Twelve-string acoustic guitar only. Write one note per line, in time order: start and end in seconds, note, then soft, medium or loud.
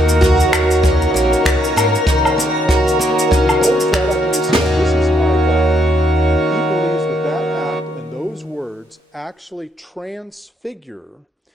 0.00 2.07 D#3 medium
0.00 0.52 A#3 medium
0.21 2.68 F#4 medium
0.53 1.14 A#3 medium
0.83 1.45 C#4 medium
1.14 1.76 A#3 medium
1.45 3.31 C#4 medium
1.76 2.37 A#3 medium
2.07 4.48 D#3 medium
2.38 2.99 A#3 medium
2.69 4.65 F#4 medium
2.99 3.61 A#3 medium
3.31 3.92 C#4 medium
3.61 4.22 A#3 medium
3.92 4.61 C#4 medium
4.23 4.55 A#3 medium
4.49 8.49 D#3 medium
4.56 8.53 A#3 medium
4.61 8.55 C#4 medium
4.66 8.58 F#4 medium